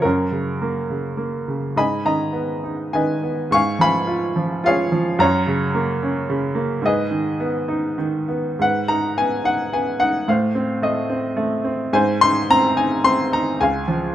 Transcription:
0.02 F#2 C#4 A#4
0.32 C#3
0.62 A#3
0.90 C#3
1.17 A#3
1.48 C#3
1.76 G#2 D#5 G#5 B5
2.05 D#3 D#5 A#5
2.33 B3
2.64 D#4
2.93 D#3 B4 D#5 G#5
3.23 B3
3.51 G#2 F5 G#5 C#6
3.79 F3 F5 G#5 B5
4.07 F4
4.36 F3
4.64 F4 G#4 C#5 F5
4.92 F3
5.19 F#2 C#5 A#5
5.47 C#3
5.75 A#3
6.03 C#4
6.30 C#3
6.55 A#3
6.82 G#2 D#5
6.86 G#4 B4
7.11 D#3
7.40 B3
7.68 D#4
7.98 D#3
8.28 B3
8.59 G#2 B4 F#5
8.88 D#4 A#5
9.18 B3 G#5
9.44 D#4 F#5
9.72 B3 G#5
10.00 D#4 F#5
10.28 A2 C5 F5
10.55 C4
10.82 A3 D#5
11.10 C4
11.37 A3
11.64 C4
11.93 G#2 C5 G#5
12.21 D#4 C6
12.50 C4 A#5
12.76 D#4 G#5
13.04 C4 C6
13.32 D#4 A#5
13.61 C#2 F5 G#5
13.88 F3

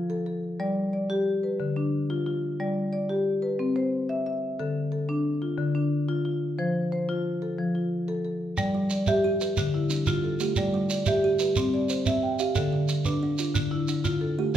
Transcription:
Already playing: F4
0.10 A4
0.26 A4
0.60 G3 D5
0.93 D5
1.10 G4
1.43 B4
1.60 D3
1.76 D4
2.10 F4
2.26 F4
2.60 G3 D5
2.93 D5
3.09 G4
3.42 B4
3.59 C4
3.76 C5
4.09 E5
4.26 E5
4.60 D3 A4
4.92 A4
5.09 D4
5.42 F4
5.58 D3
5.75 D4
6.09 F4
6.25 F4
6.59 F3 C5
6.92 C5
7.09 F4
7.42 A4
7.58 F3
7.75 F4
8.08 A4
8.25 A4
8.57 G3 D5, shekere
8.74 G3
8.90 D5, shekere
9.07 G4 E5, shekere
9.24 G4
9.41 G4 B4, shekere
9.57 D3 G3, shekere
9.74 E4
9.90 D4, shekere
10.07 D3 F4, shekere
10.24 A4
10.40 A3 G4, shekere
10.56 G3 D5, shekere
10.74 G3
10.90 D5, shekere
11.06 G4 E5, shekere
11.24 G4
11.39 G4 B4, shekere
11.56 G3 C4, shekere
11.74 D5
11.89 C5, shekere
12.06 C4 E5, shekere
12.23 G5
12.39 G4 F5, shekere
12.55 D3 A4 G5, shekere
12.73 D3
12.88 shekere
13.05 D4 B4, shekere
13.23 D4
13.38 D4 F4, shekere
13.55 D3, shekere
13.71 E4
13.88 D4, shekere
14.04 D3 F4, shekere
14.21 A4
14.39 A3 G4

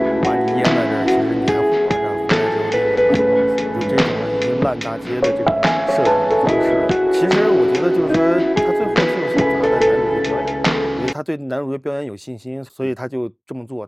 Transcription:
Already playing: C#2 C#3 A3 E4 F#4 B4
0.23 F#4, kick, closed hi-hat
0.48 closed hi-hat
0.65 E4, snare, clap, closed hi-hat
1.08 F#4, closed hi-hat
1.30 B1
1.48 G#4, kick, closed hi-hat
1.72 snare
1.90 G#4, kick, closed hi-hat
2.13 B1
2.30 A4, snare, clap, closed hi-hat
2.72 B4, closed hi-hat
2.96 E1 B4, closed hi-hat
3.09 C#3 A3
3.14 A1 C#4 G#4, kick, closed hi-hat
3.19 B4
3.56 A1, closed hi-hat
3.81 closed hi-hat
3.99 snare, clap, closed hi-hat
4.42 closed hi-hat
4.62 G#1, kick
4.81 closed hi-hat
5.05 snare
5.22 C#5, closed hi-hat
5.46 G#1 E5, kick
5.64 E5 G#5, snare, clap, closed hi-hat
5.88 C#5
6.05 B4 A5, closed hi-hat
6.30 A4, closed hi-hat
6.43 C#3 C#4 D#5
6.47 C#2 E4 F#4 G#4, kick, closed hi-hat
6.52 A#4
6.59 B4
6.89 F#4, kick, closed hi-hat
7.14 closed hi-hat
7.32 snare, clap, closed hi-hat
7.75 closed hi-hat
7.97 B1
8.10 D#4
8.14 E4, kick, closed hi-hat
8.38 snare
8.56 G#4, kick, closed hi-hat
8.80 B1
8.97 B4, snare, clap, closed hi-hat
9.34 C#3 C#4
9.38 C#2 E4 B4 G#5, kick, closed hi-hat
9.43 A4
9.63 A4, closed hi-hat
9.81 A4, closed hi-hat
10.23 C#2, closed hi-hat
10.48 closed hi-hat
10.65 snare, clap, closed hi-hat
11.08 closed hi-hat

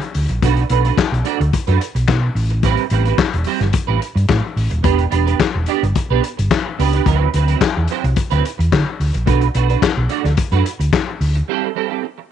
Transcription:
0.01 muted clean electric guitar stroke, closed hi-hat
0.14 D2, open hi-hat
0.29 A#1, muted clean electric guitar stroke, closed hi-hat
0.42 B1 A3 D4 F#4 B4, kick, closed hi-hat
0.57 closed hi-hat
0.70 B1 A3 D4 F#4 B4, closed hi-hat
0.85 A3 D4 F#4 B4, closed hi-hat
0.97 muted clean electric guitar stroke, kick, snare, clap
1.11 B1, muted clean electric guitar stroke, closed hi-hat
1.25 A3 D4 F#4 D5, closed hi-hat
1.40 D2, muted clean electric guitar stroke, closed hi-hat
1.52 muted clean electric guitar stroke, kick, closed hi-hat
1.67 F#2 A3 D4 F#4 B4, closed hi-hat
1.81 muted clean electric guitar stroke, closed hi-hat
1.95 B1, muted clean electric guitar stroke, closed hi-hat
2.07 B2, muted clean electric guitar stroke, kick, snare, clap
2.23 muted clean electric guitar stroke
2.35 A1, open hi-hat
2.50 muted clean electric guitar stroke, closed hi-hat
2.63 G3 C4 E4 B4, kick, closed hi-hat
2.77 closed hi-hat
2.90 A1 G3 C4 E4 B4, closed hi-hat
3.05 G3 C4 E4 B4, closed hi-hat
3.18 kick, snare, clap
3.34 E1, muted clean electric guitar stroke, closed hi-hat
3.44 G3 C4 E4 C5, open hi-hat
3.60 G1, muted clean electric guitar stroke, snare, closed hi-hat
3.72 muted clean electric guitar stroke, kick, closed hi-hat
3.87 A1 G3 C4 E4 B4
4.00 muted clean electric guitar stroke, closed hi-hat
4.15 G2, muted clean electric guitar stroke, closed hi-hat
4.28 A2, muted clean electric guitar stroke, kick, snare, clap
4.42 muted clean electric guitar stroke
4.56 A1, open hi-hat
4.70 D#1, muted clean electric guitar stroke, closed hi-hat
4.83 E1 B3 D4 G4 B4, kick, closed hi-hat
4.99 closed hi-hat
5.10 E1 B3 D4 G4 B4, closed hi-hat
5.26 B3 D4 G4 B4, closed hi-hat
5.39 muted clean electric guitar stroke, kick, snare, clap
5.54 E1, muted clean electric guitar stroke
5.66 B3 D4 G4 D5, closed hi-hat
5.83 G1, muted clean electric guitar stroke, closed hi-hat
5.95 muted clean electric guitar stroke, kick, closed hi-hat
6.10 B1 B3 D4 G4 B4
6.23 muted clean electric guitar stroke, closed hi-hat
6.37 G1, muted clean electric guitar stroke, closed hi-hat
6.50 muted clean electric guitar stroke, kick, snare, clap
6.66 muted clean electric guitar stroke
6.79 C#2 B3 D4 G4 B4, open hi-hat
6.93 B3 D4 G4 B4, closed hi-hat
7.06 D2 F#3 C4 E4 B4, kick, closed hi-hat
7.34 D2 F#3 C4 E4 B4, closed hi-hat
7.48 F#3 C4 E4 B4, closed hi-hat
7.61 muted clean electric guitar stroke, kick, snare, clap
7.77 E2, muted clean electric guitar stroke
7.88 F#3 C4 E4 C5, closed hi-hat
8.04 C2, muted clean electric guitar stroke, closed hi-hat
8.16 muted clean electric guitar stroke, kick, closed hi-hat
8.30 D2 F#3 C4 E4 B4, closed hi-hat
8.44 muted clean electric guitar stroke, closed hi-hat
8.58 E2, muted clean electric guitar stroke, closed hi-hat
8.72 D3, muted clean electric guitar stroke, kick, snare, clap
8.86 muted clean electric guitar stroke
9.00 D2, open hi-hat
9.13 A#1, muted clean electric guitar stroke, closed hi-hat
9.26 B1 A3 D4 F#4 B4, kick, closed hi-hat
9.41 closed hi-hat
9.54 B1 A3 D4 F#4 B4, closed hi-hat
9.69 A3 D4 F#4 B4, closed hi-hat
9.82 muted clean electric guitar stroke, kick, snare, clap
9.97 B1, muted clean electric guitar stroke
10.09 A3 D4 F#4 D5, closed hi-hat
10.24 D2, muted clean electric guitar stroke, snare, closed hi-hat
10.37 muted clean electric guitar stroke, kick, closed hi-hat
10.52 F#2 A3 D4 F#4 B4, closed hi-hat
10.65 muted clean electric guitar stroke, closed hi-hat
10.79 D2, muted clean electric guitar stroke, closed hi-hat
10.93 muted clean electric guitar stroke, kick, snare, clap
11.08 muted clean electric guitar stroke
11.21 D2, open hi-hat
11.35 muted clean electric guitar stroke, closed hi-hat
11.48 G3 C4 E4 A4
11.75 G3 C4 E4 A4
11.90 G3 C4 E4 A4
12.03 muted clean electric guitar stroke
12.18 muted clean electric guitar stroke

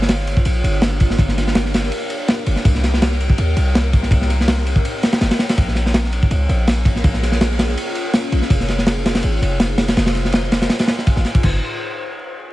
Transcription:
Already playing: G1 D4 F4 G4 A#4
0.02 snare
0.09 snare, ride
0.19 snare
0.27 ride
0.37 kick
0.45 A#1, ride
0.64 G1, ride
0.82 snare, ride
1.00 kick, ride
1.10 snare
1.19 G1, kick, ride
1.28 snare
1.37 snare, ride
1.47 snare
1.55 snare, ride
1.65 snare
1.74 snare, ride
1.83 snare
1.92 ride
2.10 ride
2.28 snare, ride
2.46 G1, ride
2.56 snare
2.65 C2 C4 D#4, kick, ride
2.75 snare
2.83 snare, ride
2.94 snare
3.02 snare, ride
3.11 snare
3.20 ride
3.30 kick
3.38 D#2, ride
3.56 C2, ride
3.75 snare, ride
3.93 kick, ride
4.03 snare
4.11 C2, kick, ride
4.21 snare
4.29 snare, ride
4.41 snare
4.48 snare, ride
4.57 snare
4.67 ride
4.76 kick
4.85 ride
5.03 snare, ride
5.12 snare, ride
5.21 G1, snare, ride
5.31 snare, ride
5.39 snare, ride
5.49 snare, ride
5.58 A#1 C#4 F4 G#4 A#4, kick, ride
5.68 snare
5.75 snare, ride
5.86 snare
5.94 snare, ride
6.04 snare
6.13 ride
6.23 kick
6.31 C#2, ride
6.49 A#1, ride
6.67 snare, ride
6.85 kick, ride
6.96 snare
7.04 A#1, kick, ride
7.14 snare
7.23 snare, ride
7.32 snare
7.41 snare, ride
7.51 snare
7.59 snare, ride
7.68 snare
7.77 ride
7.95 ride
8.14 snare, ride
8.32 A#1, ride
8.42 snare
8.50 F1 D#4 C5, kick, ride
8.60 snare
8.68 snare, ride
8.78 snare
8.87 snare, ride
8.97 snare
9.05 snare, ride
9.15 snare, ride
9.23 G#1, ride
9.42 F1, ride
9.60 snare, ride
9.78 snare, ride
9.88 snare, ride
9.97 F1, snare, ride
10.06 snare, ride
10.15 snare, ride
10.25 snare
10.32 snare, ride
10.43 snare
10.52 snare, ride
10.62 snare, ride
10.70 snare, ride
10.79 snare, ride
10.87 snare, ride
10.98 snare
11.07 kick, ride
11.16 G#1, snare
11.24 snare, ride
11.35 kick, ride
11.43 G1, kick, crash

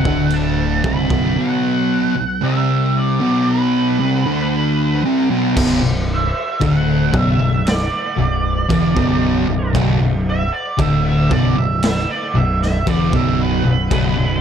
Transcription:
Already playing: F#5
0.04 D1 D2 D3, kick
0.30 A5, crash
0.84 C1 C2 C3 B5, kick
1.10 B0 B1 B2, kick
1.37 B1 B2 F#5
2.16 B1
2.43 C2 C3 E5
2.98 D5
3.20 B1 B2
3.50 B4
4.00 C2 C3
4.26 D2 D3
5.04 C2 C3
5.30 B1 B2
5.56 B0 B1 B2, kick, crash
5.82 B0 B1
6.14 E5
6.60 D1 D2 D3, kick, crash
6.66 F#5
7.12 B0 B1 B2 E5, kick
7.39 B0 B1
7.67 D5, snare, crash
8.17 B0 B1
8.69 E1 E2 E3, kick, crash
8.95 B0 B1 B2, kick
9.47 B0 B1
9.73 B0 B1 B2, kick, crash
9.99 B0 B1
10.30 E5
10.53 D5
10.77 D1 D2 D3 E5, kick, crash
11.06 E5
11.30 B0 B1 B2 D5, kick
11.56 B0 B1 E5
11.83 E5, snare, crash
12.11 D5
12.35 B0 B1 E5
12.62 E5, snare
12.87 E1 E2 E3 D5, kick, crash
13.12 B0 B1 B2 E5, kick
13.41 B4
13.64 B0 B1
13.91 B0 B1 B2, kick, crash
14.16 B0 B1

